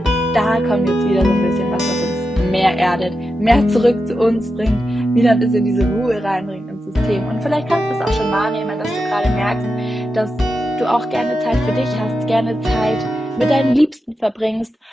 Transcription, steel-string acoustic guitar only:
0.05 E2 B4
0.44 B3
0.87 G#4
1.20 G#3
1.25 B4
1.60 B3
1.79 D4
2.00 B3
2.37 E2 B3 D4
3.52 G#3
4.67 B2
5.82 D#3
6.95 B2 A3 D#4
7.70 G4
8.07 D#3 A4
8.84 F#4
9.25 B2 A3 D#4
9.64 A3
10.40 D#3 F#4
11.15 D#4
11.52 B2 D4
11.71 D#4
11.92 A3
12.65 D#3 F#4
13.05 C#3
13.40 B2 D#4

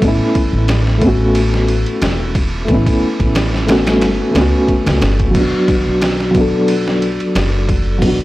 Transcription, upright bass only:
0.02 A1
0.53 A1
2.02 E1
2.69 A1
3.20 A1
4.02 G1
4.35 C#2
4.86 C#2
5.02 G1
5.35 B1
5.86 B1
7.35 F#1
8.02 B1

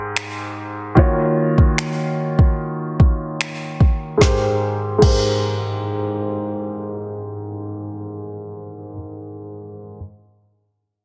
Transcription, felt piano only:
Already playing: G#2 G#3 G4 A#4 C5
0.95 D#3 A#3 F4 F#4 C#5
4.17 G#2 G#3 G4
4.25 C5
4.98 G#2 G#3 G4
5.06 C5

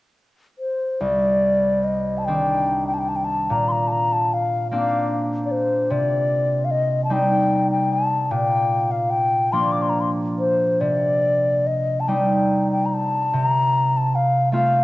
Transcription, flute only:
0.59 C5
1.01 D5
1.84 D#5
2.18 A5
2.25 G5
2.87 G5
2.94 A5
2.99 G5
3.09 A5
3.16 G5
3.24 A5
3.52 A#5
3.68 A#5 C6
3.88 A5 A#5
4.13 A5
4.34 F5
4.72 F5
5.46 D5
5.51 C5
5.91 D5
6.65 F5
6.71 D#5
7.05 A5
7.12 G5
7.71 G5
7.93 A5
8.25 A5
8.31 G5
8.91 F5
9.10 G5
9.52 C6
9.72 D6
9.82 C6
9.89 A#5
10.01 C6
10.39 C5
10.81 D5
11.67 D#5
12.00 A5
12.08 G5
12.71 G5
12.85 A#5
12.94 A5
13.36 A#5
13.97 A5
14.15 F5
14.53 F5

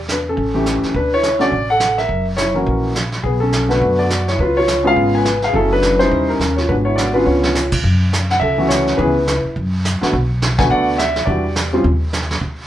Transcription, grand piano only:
0.12 D4 B4
0.29 C#4 A4
0.54 E3 A3 C#4 G4
0.96 D4 B4
1.14 E4 C#5
1.39 D3 A3 C#4 F#4 D5
1.70 A4 F#5
1.98 A#4 E5
2.37 E4 C#5
2.54 E3 A#3 C#4 F#4 A#4
3.23 B3 G#4
3.40 C#4 A4
3.68 D3 A3 B3 F#4 B4
3.73 D4
3.99 F#4 D5
4.28 E4 C#5
4.40 F4 B4
4.57 F4 C#5
4.84 C#3 G#3 B3 F4 F5
4.89 G#4
5.15 B4 G#5
5.44 G#4 F5
5.53 C#3 F#3 A3 C#4 E4 A4
5.73 D4 B4
5.99 G3 C#4 D#4 E4 C5
6.29 C#4 A#4
6.56 F4 C#5
6.69 D3 G#3 B3 D4 F#4 B4
6.85 E4 C#5
6.96 F#4 D5
7.14 D3 B3 C#4 D4 F4 B4
7.25 F4 C#5
8.31 F#5
8.40 A4 E5
8.58 E3 A3 C#4 F#4
8.69 C#5
8.97 E3 B3 C#4 G#4 B4
9.01 E4
10.01 D3 A3 B3 F#4
10.58 D3 A3 B3 F#4 G#5
10.71 D5 F#5
10.98 E5
11.26 E3 G3 D4 F#4 G4 D5
11.73 C#3 G3 C4 F4

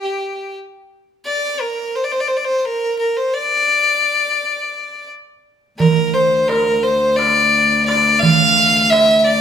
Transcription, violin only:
Already playing: G4
1.26 D5
1.60 A#4
1.95 C5
2.04 D5
2.12 C5
2.21 D5
2.28 C5
2.37 D5
2.45 C5
2.59 C5
2.65 A#4
2.99 A#4
3.17 C5
3.34 D5
5.79 A#4
6.13 C5
6.48 A#4
6.83 C5
7.16 D5
7.86 D5
8.20 F5
8.90 E5
9.19 E5
9.24 D5

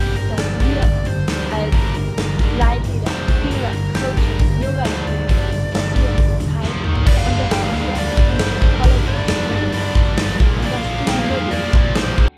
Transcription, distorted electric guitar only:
Already playing: G2 D3 G3
0.16 G2 D3
0.39 G2 D3
0.61 G2 D3 G3
0.83 G2 D3
1.06 G2 D3
1.29 G2 D3 G3
1.51 G2 D3
1.72 G2 D3 G3
1.95 G2 D3
2.19 G2 D3
2.40 G2 D3 G3
2.62 G2 D3
2.85 G2 D3
3.06 F2 C3 F3
3.29 D3 A3 D4
3.52 G2 D3 G3
3.73 G2 D3
3.95 G2 D3
4.17 G2 D3 G3
4.40 G2 D3
4.61 G2 D3
4.83 G2 D3 G3
5.06 G2 D3
5.28 G2 D3 G3
5.50 G2 D3
5.72 G2 D3
5.94 G2 D3 G3
6.16 G2 D3
6.40 G2 D3
6.62 F2 C3 F3
6.84 D#3 A#3 D#4
7.06 G2 D3 G3
7.28 G2 D3 G3
7.50 G2 D3 G3
7.73 G2 D3 G3
7.95 G2 D3 G3
8.17 G2 D3 G3
8.39 G2 D3 G3
8.62 G2 D3 G3
8.84 G2 D3 G3
9.05 G2 D3 G3
9.28 G2 D3 G3
9.50 G2 D3 G3
9.73 G2 D3 G3
9.95 G2 D3 G3
10.17 G2 D3 G3
10.40 A#2 F3 A#3
10.63 A#2 F3 A#3
10.85 A#2 F3 A#3
11.08 A#2 F3 A#3
11.31 A#2 F3 A#3
11.52 A#2 F3 A#3
11.75 A#2 F3 A#3
11.96 A#2 F3 A#3
12.19 A#2 F3 A#3

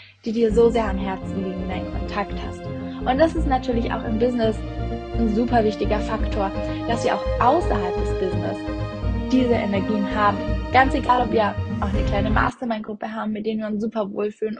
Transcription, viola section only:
0.51 G#4 C5
0.63 G#4
0.87 G#4
0.98 G#4
1.21 G#4
1.36 G#4
1.59 G#4
1.70 G#4
1.82 G#4
1.92 G#4
2.05 G#4
2.29 G#4
2.41 G#4
2.65 G#4
2.78 G#4
3.00 G#4
3.13 G#4
3.24 G#4
3.35 A#4
3.46 A#4
3.70 A#4
3.83 A#4
4.06 A#4
4.17 A#4
4.42 A#4
4.54 A#4
4.66 A#4
4.78 A#4
4.90 A#4
5.12 A#4
5.25 A#4
5.48 A#4
5.61 A#4
5.85 A#4
5.98 A#4
6.08 A#4
6.19 C5 D#5
6.32 C5
6.55 C5
6.68 C5
6.93 C5
7.03 C5
7.26 C5
7.39 C5
7.49 C5
7.62 C5
7.73 C5
7.97 C5
8.09 C5
8.32 C5
8.44 C5
8.67 C5
8.80 C5
8.92 C5
9.02 A#4 D#5
9.15 A#4
9.38 A#4
9.51 A#4
9.75 A#4
9.87 A#4
10.11 A#4
10.24 A#4
10.36 A#4
10.46 A#4
10.60 A#4
10.85 A#4
10.97 A#4
11.21 A#4
11.34 A#4
11.57 A#4
11.69 A#4
11.82 A#4
11.93 G#4 C5
12.05 G#4 C5
12.29 G#4 C5
12.41 G#4 C5

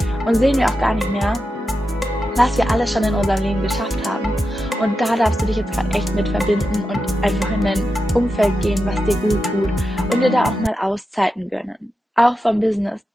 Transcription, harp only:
Already playing: B3 D#4 F#4
0.00 G#3
0.20 B3
0.34 C#4
0.54 E4
0.67 G#4
0.87 E4
1.01 C#4
1.21 B3
1.35 G#3
1.54 B3
1.68 C#4
1.88 E4
2.02 G#4
2.22 E4
2.35 C#4
2.56 B3
2.69 G#3
2.89 B3
3.03 C#4
3.23 E4
3.37 G#4
3.56 E4
3.70 C#4
3.90 B3
4.04 G#3
4.24 B3
4.38 C#4
4.58 E4
4.72 G#4
4.92 E4
5.05 C#4
5.25 B3
5.39 F#3
5.59 G#3
5.73 B3
5.93 D#4
6.07 F#4
6.27 D#4
6.40 B3
6.60 G#3
6.74 F#3
6.94 G#3
7.08 B3
7.28 D#4
7.41 F#4
7.61 D#4
7.75 B3
7.95 G#3
8.09 F#3
8.29 G#3
8.43 B3
8.63 D#4
8.76 F#4
8.96 D#4
9.10 B3
9.30 G#3
9.44 F#3
9.64 G#3
9.78 B3
9.98 D#4
10.11 F#4
10.31 D#4
10.45 B3

